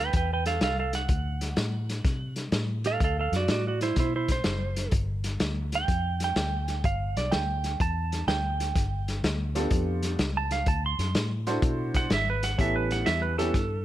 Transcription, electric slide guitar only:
0.00 B4 G5
0.16 B4 G5
0.33 B4 G5
0.47 A4 F5
0.63 A4 F5
0.79 A4 F5
0.95 F#5
2.86 A4 F5
3.04 A4 F5
3.19 A4 F5
3.36 F#4 D5
3.51 F#4 D5
3.67 F#4 D5
3.82 E4 C5
3.99 E4 C5
4.16 E4 C5
4.32 C5
5.75 G5
6.24 G5
6.85 F5
7.17 D5
7.32 G5
7.81 A5
8.28 G5
10.37 A5
10.52 F5
10.68 A5
10.86 C6
11.96 F#5
12.14 E5
12.30 B4
12.44 F#5
12.61 E5
12.76 B4
12.92 F#5
13.06 E5
13.22 B4
13.38 A4

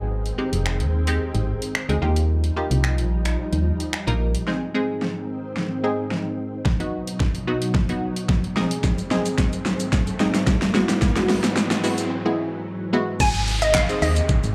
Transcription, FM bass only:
Already playing: G#1
0.53 F1
0.80 D#2
1.35 G#1
1.89 D2
2.02 D#2
2.71 C2
2.98 A#1
3.53 D#2
4.07 A#1
13.20 G#1
14.02 D#2
14.44 G#1

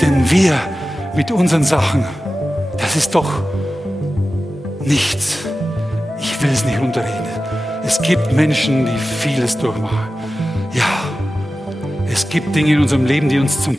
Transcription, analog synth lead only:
Already playing: A5
0.15 G5
0.34 G5
0.98 F5
1.62 E5
2.26 D5
2.71 C5
2.89 B4
5.44 D5
6.08 E5
6.71 F5
7.35 E5
7.99 D5
8.25 F5
8.31 E5

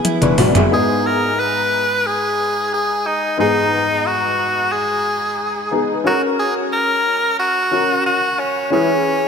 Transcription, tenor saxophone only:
0.74 G#4
1.07 A#4
1.40 B4
2.07 G#4
2.74 G#4
3.07 D#4
3.40 D#4
4.07 F#4
4.72 G#4
6.07 F#4
6.40 G#4
6.73 A#4
7.39 F#4
8.06 F#4
8.39 C#4
8.73 C#4

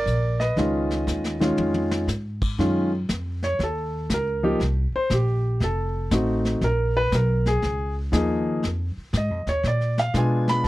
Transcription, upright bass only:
0.06 A#1
0.56 C#2
1.07 D#2
1.57 F2
2.08 G#2
2.58 F#2
3.09 F2
3.59 D#2
4.10 C#2
4.60 C2
4.92 muted upright bass stroke
5.10 A#1
5.60 F1
6.11 A1
6.61 A#1
7.12 B1
7.62 C#2
8.13 D#2
8.63 F2
8.97 muted upright bass stroke
9.13 G#2
9.30 F2
9.47 D#2
9.63 A#2
10.14 B2
10.64 D#2

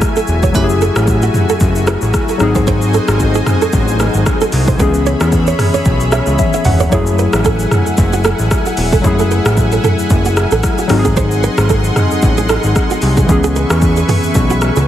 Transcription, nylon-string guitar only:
0.17 A4
0.43 C#5
0.55 B4
0.82 A4
1.23 F#4
1.50 A4
1.88 B4
2.29 A4
2.56 C5
2.68 C5
2.94 A4
3.35 G#4
3.62 A4
4.00 B4
4.42 A4
4.68 C5
4.80 B4
5.07 C#5
5.48 C#5
5.74 C#5
6.13 E5
6.54 E5
6.80 C#5
6.92 C#5
7.19 B4
7.46 A4
8.13 F#4
8.25 A4
8.66 F#4
8.93 A4
9.19 A4
9.31 B4
9.73 A4
9.84 A4
10.26 F#4
10.52 A4
10.79 F#4
11.05 G#4
11.17 C5
11.44 B4
11.70 A4
12.38 G#4
12.50 A4
12.91 F#4
13.18 G#4
13.44 G#4
13.56 B4
13.97 G#4
14.09 G#4
14.50 F#4
14.77 G#4

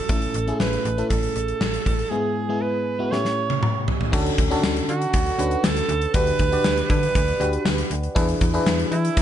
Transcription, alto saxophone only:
Already playing: A4
0.60 B4
1.10 A4
2.10 G#4
2.62 B4
3.12 C#5
4.90 F#4
5.65 A4
6.14 B4
6.91 B4
8.92 E4

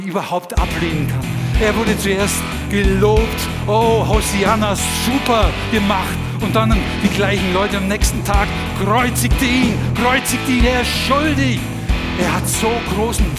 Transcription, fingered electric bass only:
0.57 E1
1.22 A1
1.55 E1
1.86 D2
2.19 E1
2.53 D2
2.84 B1
3.17 E1
3.82 D2
4.13 D2
4.47 E1
5.11 G1
5.42 G1
5.75 E1
6.41 A1
6.72 E1
7.05 D2
7.38 E1
7.71 D2
8.02 B1
8.34 E1
9.00 D2
9.31 D2
9.64 E1
10.28 A1
10.61 D2
10.93 E1
11.58 A1
11.89 E1
12.22 D2
12.54 E1
12.86 D2
13.19 B1

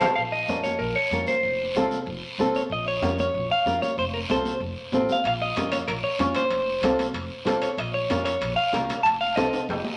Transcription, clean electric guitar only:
Already playing: A5
0.15 F5
0.32 D#5
0.63 C#5
0.79 A#4
0.96 C#5
1.28 C5
2.56 C#5
2.72 D#5
2.88 C#5
3.20 C#5
3.51 F5
3.82 C#5
3.99 C5
4.14 A#4
4.31 C5
5.12 F5
5.27 F5
5.42 D#5
5.72 C#5
5.88 A#4
6.04 C#5
6.36 C5
7.62 C#5
7.79 D#5
7.94 C#5
8.25 C#5
8.56 F5
9.03 A5
9.21 F5
9.36 D#5

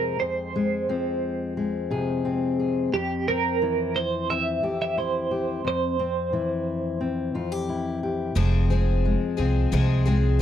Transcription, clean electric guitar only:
Already playing: A#4
0.20 C5
2.94 G4
3.28 A#4
3.96 C5
4.30 E5
4.82 E5
4.98 C5
5.68 C5

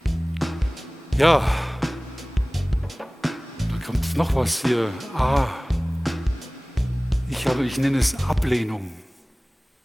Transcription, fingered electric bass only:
0.06 E2
1.13 B1
2.54 F#1
3.60 A1
3.95 E2
4.30 E2
5.19 D2
5.71 E2
6.78 B1
8.19 F#1

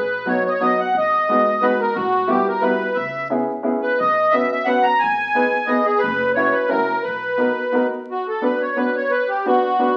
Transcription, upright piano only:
0.25 F#3 B3 D#4 F#4
0.60 F#3 B3 D#4 F#4
1.29 G#3 B3 D#4 F#4
1.61 G#3 B3 D#4 F#4
2.27 G3 B3 E4 F#4
2.61 G3 B3 E4 F#4
3.30 B3 C#4 E4 G#4
3.63 B3 C#4 E4 G#4
4.33 B3 C#4 F#4 B4
4.66 B3 C#4 F#4 B4
5.35 B3 D#4 G#4 B4
5.67 B3 D#4 G#4 B4
6.36 C#4 E4 F#4 B4
6.69 C#4 E4 F#4 A#4
7.38 B3 D#4 F#4 A#4
7.72 B3 D#4 F#4 A#4
8.41 B3 D4 F#4 B4
8.76 B3 D4 F#4 B4
9.46 B3 D4 F#4 B4
9.79 B3 D4 F#4 B4

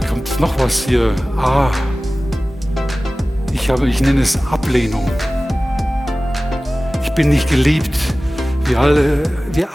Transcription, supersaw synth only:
Already playing: G3 G4
0.02 E3 C4
2.32 A#3
4.63 C3 F3 A3 C4
6.94 G3 A#3 E4
8.96 D3 F3 F4

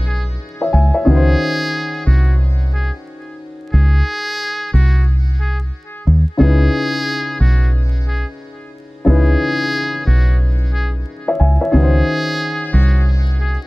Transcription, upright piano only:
Already playing: C#3 C#4 D#4 E4 B4
0.61 C#5 E5
0.73 E5 G#5
0.94 C#5 E5
1.05 D#3 C#4 D#4 F#4
1.09 B4
1.16 C5
6.37 C#3 C#4 D#4 E4
6.42 B4
9.05 C#3 C#4 D#4 E4
9.09 B4
11.28 C#5 E5
11.40 E5 G#5
11.61 C#5 E5
11.72 D#3 C#4 D#4 F#4
11.76 B4
11.83 C5

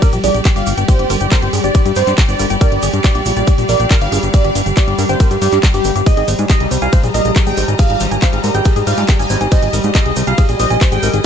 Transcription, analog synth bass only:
0.13 A#1
0.24 A#1
0.34 A#1
0.56 G1
0.67 G1
0.78 G1
0.99 G1
1.10 G1
1.21 G1
1.42 G1
1.53 G2
1.64 G1
1.86 G2
1.96 G2
2.07 G2
2.29 G1
2.40 G1
2.50 G1
2.72 G1
2.83 G1
2.93 G2
3.15 A#1
3.26 A#1
3.37 A#1
3.58 A#1
3.69 A#1
3.80 A#1
4.01 G1
4.12 G1
4.23 G1
4.45 G1
4.55 G1
4.66 G1
4.88 G1
4.99 G2
5.09 G1
5.31 G2
5.42 G2
5.52 G2
5.74 G1
5.85 G1
5.96 G1
6.17 G#1
6.28 G#1
6.39 G#2
6.60 C2
6.71 C2
6.82 C2
7.04 A#1
7.14 A#1
7.25 A#1
7.47 G#1
7.57 G#1
7.68 G#1
7.90 G#1
8.01 G#1
8.11 G#1
8.33 G#1
8.44 G#2
8.55 G#1
8.76 G#2
8.87 G#2
8.98 G#2
9.19 G#1
9.30 G#1
9.41 G#1
9.63 G#1
9.73 G#1
9.84 G#2
10.06 C2
10.16 C2
10.27 C2
10.49 A#1
10.60 A#1
10.70 A#1
10.92 G#1
11.03 G#1
11.14 G#1

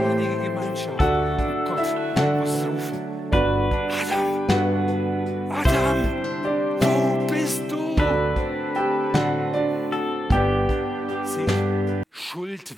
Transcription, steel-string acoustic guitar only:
Already playing: A2 E3 C4 G4
0.23 C5
0.61 G4
1.00 D3
1.39 D4
1.77 F#4
2.15 D3
2.54 E3
2.92 F#3
3.31 G2
3.72 D4
4.49 D3
4.89 B4
5.28 F#4
5.66 C3
6.05 C4
6.24 D4
6.44 G4
6.81 G3
7.20 C5
7.58 G4
7.96 D3
8.36 C4
9.13 A2
9.91 F#4
10.30 G2
10.69 D4
11.10 G4
11.48 D3
11.88 B4

